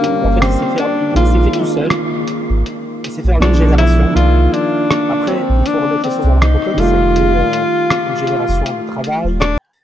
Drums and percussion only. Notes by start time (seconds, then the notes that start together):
0.04 closed hi-hat
0.42 cross-stick, closed hi-hat
0.62 cross-stick
0.78 closed hi-hat
1.16 closed hi-hat
1.53 closed hi-hat
1.90 cross-stick, closed hi-hat
2.28 closed hi-hat
2.66 closed hi-hat
3.04 closed hi-hat
3.42 cross-stick, closed hi-hat
3.62 cross-stick
3.78 closed hi-hat
4.17 closed hi-hat
4.54 closed hi-hat
4.91 cross-stick, closed hi-hat
5.27 closed hi-hat
5.66 closed hi-hat
6.04 closed hi-hat
6.42 cross-stick, closed hi-hat
6.62 cross-stick
6.78 closed hi-hat
7.16 closed hi-hat
7.53 closed hi-hat
7.90 cross-stick, closed hi-hat
8.27 closed hi-hat
8.66 closed hi-hat
9.04 closed hi-hat
9.42 cross-stick, closed hi-hat